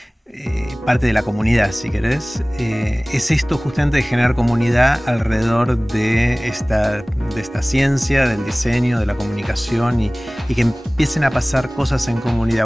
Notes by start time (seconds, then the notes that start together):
0.46 B3 C#4 F#4 G#4, kick
0.70 open hi-hat
0.82 B3 C#4 F#4 B4
0.93 kick
1.17 B3 D#4 F#4 A#4, open hi-hat
1.41 kick
1.53 B3 D#4 F#4 A#4
1.64 open hi-hat
1.88 B3 D#4 F#4 A#4, kick
2.11 B3 D#4 F#4 G#4, open hi-hat
2.35 C#4 F4 F#4 A#4, kick
2.59 open hi-hat
2.71 C#4 F4 F#4 D#5
2.82 kick
3.06 C#4 F4 F#4 A#4, open hi-hat
3.30 kick
3.42 C#4 D#4 F#4 A#4
3.53 open hi-hat
3.77 C#4 D#4 F#4 A#4, kick
4.00 C#4 D#4 F#4 G#4, open hi-hat
4.24 B3 C#4 F#4 G#4, kick
4.48 open hi-hat
4.60 B3 C#4 F#4 B4
4.71 kick
4.95 B3 D#4 F#4 A#4, open hi-hat
5.19 kick
5.31 B3 D#4 F#4 A#4
5.42 open hi-hat
5.66 B3 D#4 F#4 A#4, kick
5.89 B3 D#4 F#4 G#4, open hi-hat
6.13 C#4 F4 F#4 A#4, kick
6.37 open hi-hat
6.49 C#4 F4 F#4 D#5
6.60 kick
6.84 C#4 F4 F#4 A#4, open hi-hat
7.08 kick
7.20 C#4 D#4 F#4 A#4
7.31 open hi-hat
7.55 C#4 D#4 F#4 A#4, kick
7.78 C#4 D#4 F#4 G#4, open hi-hat
8.01 B3 C#4 F#4 G#4, kick, closed hi-hat, tambourine
8.15 tambourine
8.26 closed hi-hat, open hi-hat, tambourine
8.38 B3 C#4 F#4 B4, tambourine
8.49 kick, snare, clap, closed hi-hat, tambourine
8.62 snare, tambourine
8.73 B3 D#4 F#4 A#4, snare, closed hi-hat, open hi-hat, tambourine
8.85 tambourine
8.96 kick, closed hi-hat, tambourine
9.09 B3 D#4 F#4 A#4, tambourine
9.20 closed hi-hat, open hi-hat, tambourine
9.33 snare, tambourine
9.44 B3 D#4 F#4 A#4, kick, snare, clap, closed hi-hat, tambourine
9.56 closed hi-hat, tambourine
9.67 B3 D#4 F#4 G#4, closed hi-hat, open hi-hat, tambourine
9.79 snare, tambourine
9.91 C#4 F4 F#4 A#4, kick, closed hi-hat, tambourine
10.03 closed hi-hat, tambourine
10.15 closed hi-hat, open hi-hat, tambourine
10.27 C#4 F4 F#4 D#5, tambourine
10.38 kick, snare, clap, closed hi-hat, tambourine
10.51 tambourine
10.61 C#4 F4 F#4 A#4, closed hi-hat, open hi-hat, tambourine
10.74 snare, tambourine
10.84 kick, closed hi-hat, tambourine
10.98 C#4 D#4 F#4 A#4, tambourine
11.09 closed hi-hat, open hi-hat, tambourine
11.21 snare, tambourine
11.33 C#4 D#4 F#4 A#4, kick, snare, clap, closed hi-hat, tambourine
11.45 tambourine
11.56 C#4 D#4 F#4 G#4, closed hi-hat, open hi-hat, tambourine
11.69 snare, tambourine
11.80 B3 C#4 F#4 G#4, kick, closed hi-hat, tambourine
11.93 tambourine
12.03 closed hi-hat, open hi-hat, tambourine
12.16 B3 C#4 F#4 B4, tambourine
12.27 kick, snare, clap, closed hi-hat, tambourine
12.40 snare, tambourine
12.50 B3 D#4 F#4 A#4, snare, closed hi-hat, open hi-hat, tambourine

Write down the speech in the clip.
eh, parte de la comunidad, si querés, eh, es esto justamente de generar comunidad alrededor de esta, de esta ciencia, del diseño, de la comunicación y, que empiecen a pasar cosas en comunidad.